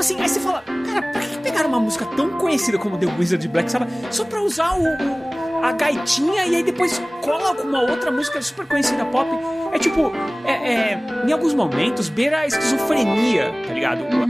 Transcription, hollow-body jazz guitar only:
0, 0, Header, 1, 2, 480
1, 0, Start_track
1, 0, Tempo, 480769
1, 667, Time_signature, 4, 2, 24, 8
1, 14244, End_track
2, 0, Start_track
2, 0, Title_t, "Hollow-body jazz guitar"
2, 0, Program_c, 0, 26
2, 188, Note_on_c, 0, 55, 60
2, 198, Note_on_c, 0, 61, 63
2, 202, Note_on_c, 0, 65, 65
2, 480, Note_off_c, 0, 55, 0
2, 485, Note_off_c, 0, 61, 0
2, 487, Note_off_c, 0, 65, 0
2, 673, Note_on_c, 0, 50, 57
2, 673, Note_on_c, 0, 55, 57
2, 678, Note_on_c, 0, 60, 63
2, 684, Note_on_c, 0, 65, 66
2, 963, Note_off_c, 0, 50, 0
2, 963, Note_off_c, 0, 55, 0
2, 965, Note_off_c, 0, 60, 0
2, 968, Note_off_c, 0, 65, 0
2, 2109, Note_on_c, 0, 50, 47
2, 2111, Note_on_c, 0, 55, 46
2, 2115, Note_on_c, 0, 60, 53
2, 2120, Note_on_c, 0, 65, 58
2, 2402, Note_off_c, 0, 50, 0
2, 2403, Note_off_c, 0, 55, 0
2, 2405, Note_off_c, 0, 60, 0
2, 2407, Note_off_c, 0, 65, 0
2, 3551, Note_on_c, 0, 52, 53
2, 3562, Note_on_c, 0, 58, 59
2, 3566, Note_on_c, 0, 62, 56
2, 4292, Note_off_c, 0, 52, 0
2, 4297, Note_off_c, 0, 58, 0
2, 4299, Note_off_c, 0, 62, 0
2, 6439, Note_on_c, 0, 53, 55
2, 6446, Note_on_c, 0, 59, 60
2, 7782, Note_off_c, 0, 53, 0
2, 7786, Note_off_c, 0, 59, 0
2, 8822, Note_on_c, 0, 59, 70
2, 8832, Note_on_c, 0, 64, 71
2, 8837, Note_on_c, 0, 69, 75
2, 9119, Note_off_c, 0, 59, 0
2, 9123, Note_off_c, 0, 64, 0
2, 9126, Note_off_c, 0, 69, 0
2, 10116, Note_on_c, 0, 53, 67
2, 10126, Note_on_c, 0, 57, 74
2, 10127, Note_on_c, 0, 62, 76
2, 10255, Note_off_c, 0, 53, 0
2, 10260, Note_off_c, 0, 57, 0
2, 10260, Note_off_c, 0, 62, 0
2, 11705, Note_on_c, 0, 55, 54
2, 11707, Note_on_c, 0, 59, 60
2, 11714, Note_on_c, 0, 65, 60
2, 11717, Note_on_c, 0, 68, 59
2, 11998, Note_off_c, 0, 55, 0
2, 11999, Note_off_c, 0, 59, 0
2, 12002, Note_off_c, 0, 65, 0
2, 12004, Note_off_c, 0, 68, 0
2, 13145, Note_on_c, 0, 57, 56
2, 13148, Note_on_c, 0, 62, 54
2, 13154, Note_on_c, 0, 64, 60
2, 13883, Note_off_c, 0, 57, 0
2, 13885, Note_off_c, 0, 62, 0
2, 13888, Note_off_c, 0, 64, 0
2, 14100, Note_on_c, 0, 57, 66
2, 14107, Note_on_c, 0, 62, 54
2, 14111, Note_on_c, 0, 65, 71
2, 14244, Note_off_c, 0, 57, 0
2, 14244, Note_off_c, 0, 62, 0
2, 14244, Note_off_c, 0, 65, 0
2, 14244, End_track
0, 0, End_of_file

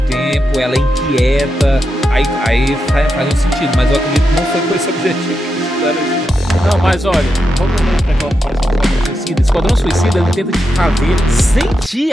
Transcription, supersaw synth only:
0, 0, Header, 1, 2, 480
1, 0, Start_track
1, 0, Key_signature, -4, "minor"
1, 0, Tempo, 425532
1, 1333, Time_signature, 4, 2, 24, 8
1, 13378, End_track
2, 0, Start_track
2, 0, Title_t, "Supersaw synth"
2, 0, Program_c, 0, 81
2, 0, Note_on_c, 0, 53, 80
2, 0, Note_on_c, 0, 60, 73
2, 0, Note_on_c, 0, 63, 70
2, 0, Note_on_c, 0, 68, 89
2, 7047, Note_off_c, 0, 68, 0
2, 7048, Note_off_c, 0, 53, 0
2, 7048, Note_off_c, 0, 60, 0
2, 7048, Note_off_c, 0, 63, 0
2, 7094, Note_on_c, 0, 51, 84
2, 13378, Note_off_c, 0, 51, 0
2, 13378, End_track
0, 0, End_of_file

